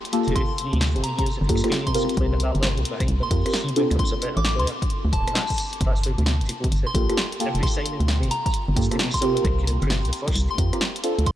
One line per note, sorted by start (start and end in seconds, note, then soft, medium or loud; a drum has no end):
0.05 closed hi-hat medium
0.13 1.47 A#3 loud
0.13 1.47 F4 medium
0.13 1.47 G4 medium
0.13 1.47 A4 loud
0.13 open hi-hat loud
0.28 0.35 F1 medium
0.28 closed hi-hat medium
0.35 0.55 C6 medium
0.35 kick loud
0.35 closed hi-hat medium
0.58 open hi-hat loud
0.73 0.97 D2 loud
0.73 closed hi-hat soft
0.81 snare loud
0.96 1.03 G1 loud
0.96 closed hi-hat soft
1.03 1.13 A#5 medium
1.03 open hi-hat loud
1.19 1.24 A#5 medium
1.19 kick loud
1.19 closed hi-hat medium
1.26 closed hi-hat medium
1.41 1.51 G1 loud
1.49 1.62 G2 medium
1.49 1.60 A#3 medium
1.49 1.60 F4 medium
1.49 1.60 G4 medium
1.49 1.60 A4 medium
1.49 kick loud
1.49 cross-stick soft
1.49 open hi-hat loud
1.64 1.70 A#3 medium
1.64 1.70 F4 medium
1.64 1.70 G4 medium
1.64 1.70 A4 medium
1.64 cross-stick medium
1.64 closed hi-hat medium
1.72 snare loud
1.87 2.23 C6 medium
1.87 kick medium
1.87 closed hi-hat soft
1.94 3.29 C4 loud
1.94 3.29 F4 medium
1.94 3.29 G4 medium
1.94 3.29 A#4 loud
1.94 open hi-hat loud
2.09 closed hi-hat medium
2.17 2.52 C2 loud
2.17 kick loud
2.17 closed hi-hat medium
2.40 open hi-hat loud
2.55 2.79 G1 loud
2.55 closed hi-hat soft
2.63 snare loud
2.78 2.85 C2 loud
2.78 closed hi-hat soft
2.85 open hi-hat loud
3.00 kick loud
3.00 closed hi-hat medium
3.08 3.21 C2 medium
3.08 closed hi-hat medium
3.23 3.40 C6 medium
3.31 3.44 F2 medium
3.31 3.42 C4 medium
3.31 3.42 F4 medium
3.31 3.42 G4 medium
3.31 3.42 A#4 medium
3.31 kick loud
3.31 cross-stick soft
3.31 open hi-hat loud
3.46 3.51 C4 medium
3.46 3.51 F4 medium
3.46 3.51 G4 medium
3.46 3.51 A#4 loud
3.46 cross-stick medium
3.46 closed hi-hat medium
3.53 snare loud
3.69 closed hi-hat soft
3.76 5.11 C4 medium
3.76 5.11 D4 medium
3.76 5.11 F4 medium
3.76 5.11 A4 loud
3.76 open hi-hat loud
3.91 3.98 D2 medium
3.91 closed hi-hat medium
3.99 4.19 C6 medium
3.99 kick loud
3.99 closed hi-hat medium
4.22 open hi-hat medium
4.37 4.61 A1 medium
4.37 4.42 D6 medium
4.37 closed hi-hat soft
4.45 4.54 D6 medium
4.45 snare loud
4.59 4.66 D2 loud
4.59 5.05 C6 medium
4.59 closed hi-hat soft
4.67 open hi-hat medium
4.82 kick loud
4.82 closed hi-hat medium
4.90 closed hi-hat medium
5.05 5.14 D2 loud
5.13 5.26 D1 medium
5.13 5.78 A5 medium
5.13 kick loud
5.13 cross-stick soft
5.13 open hi-hat medium
5.28 cross-stick medium
5.28 closed hi-hat medium
5.35 snare loud
5.50 kick medium
5.50 closed hi-hat medium
5.58 open hi-hat loud
5.73 closed hi-hat medium
5.81 6.16 G1 loud
5.81 kick loud
5.81 closed hi-hat medium
6.03 open hi-hat loud
6.18 6.43 D2 loud
6.18 closed hi-hat soft
6.26 snare loud
6.41 6.48 G1 loud
6.41 closed hi-hat soft
6.49 open hi-hat loud
6.64 kick loud
6.64 closed hi-hat medium
6.72 6.85 G1 medium
6.72 closed hi-hat medium
6.87 7.04 C6 medium
6.94 7.08 A#1 medium
6.94 7.05 A#3 medium
6.94 7.05 F4 medium
6.94 7.05 G4 medium
6.94 7.05 A4 medium
6.94 kick loud
6.94 cross-stick soft
6.94 open hi-hat loud
7.09 7.15 A#3 medium
7.09 7.15 F4 medium
7.09 7.15 G4 medium
7.09 7.15 A4 medium
7.09 cross-stick medium
7.09 closed hi-hat medium
7.17 snare loud
7.32 closed hi-hat medium
7.40 8.74 A#3 medium
7.40 8.74 F4 medium
7.40 8.74 G4 medium
7.40 8.74 A4 loud
7.40 open hi-hat loud
7.55 7.62 F1 medium
7.55 closed hi-hat medium
7.63 7.83 C6 medium
7.63 kick loud
7.63 closed hi-hat medium
7.86 open hi-hat loud
8.00 8.24 D2 loud
8.00 closed hi-hat soft
8.08 snare loud
8.23 8.30 G1 loud
8.23 closed hi-hat soft
8.31 8.40 A#5 medium
8.31 open hi-hat loud
8.46 8.51 A#5 medium
8.46 kick loud
8.46 closed hi-hat medium
8.54 closed hi-hat medium
8.68 8.78 G1 loud
8.76 8.89 G2 medium
8.76 8.87 A#3 medium
8.76 8.87 F4 medium
8.76 8.87 G4 medium
8.76 8.87 A4 medium
8.76 kick loud
8.76 cross-stick soft
8.76 open hi-hat loud
8.91 8.97 A#3 medium
8.91 8.97 F4 medium
8.91 8.97 G4 medium
8.91 8.97 A4 medium
8.91 cross-stick medium
8.91 closed hi-hat medium
8.99 snare loud
9.14 9.50 C6 medium
9.14 kick medium
9.14 closed hi-hat medium
9.22 10.56 C4 medium
9.22 10.56 F4 medium
9.22 10.56 G4 medium
9.22 10.56 A#4 loud
9.22 open hi-hat loud
9.37 closed hi-hat medium
9.45 9.79 C2 loud
9.45 kick loud
9.45 closed hi-hat medium
9.67 open hi-hat loud
9.82 10.06 G1 loud
9.82 closed hi-hat soft
9.90 snare loud
10.05 10.12 C2 loud
10.05 closed hi-hat soft
10.13 open hi-hat loud
10.28 kick loud
10.28 closed hi-hat medium
10.35 10.49 C2 medium
10.35 closed hi-hat medium
10.51 10.68 C6 medium
10.58 10.71 F2 medium
10.58 10.69 C4 medium
10.58 10.69 F4 medium
10.58 10.69 G4 medium
10.58 10.69 A#4 medium
10.58 kick loud
10.58 cross-stick soft
10.58 open hi-hat loud
10.73 10.79 C4 medium
10.73 10.79 F4 medium
10.73 10.79 G4 medium
10.73 10.79 A#4 loud
10.73 cross-stick medium
10.73 closed hi-hat medium
10.81 snare loud
10.96 closed hi-hat medium
11.04 11.31 C4 loud
11.04 11.31 D4 medium
11.04 11.31 F4 medium
11.04 11.31 A4 loud
11.04 open hi-hat loud
11.19 11.25 D2 medium
11.19 closed hi-hat medium
11.26 11.31 C6 medium
11.26 kick loud
11.26 closed hi-hat medium